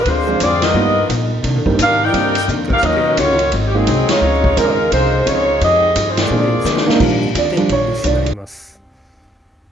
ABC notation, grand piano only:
X:1
M:4/4
L:1/8
Q:"Swing" 1/4=173
K:Eb
V:1 name="Grand piano"
z [F,A,CDF] z2 [G,^A,=B,^DF] z3 | z [G,B,CDE] z2 [G,B,CDF] z3 | [_G,B,_DEf]3 z2 [A,B,CEF] z2 | z2 [A,C_DEF] z4 z |
z4 [B,CDFA]3 [B,DEFB] | z2 d2 _d2 =d z |]
V:2 name="Grand piano" clef=bass
z8 | z8 | z8 | z8 |
z8 | [F,G,D] z2 [F,G,D] z4 |]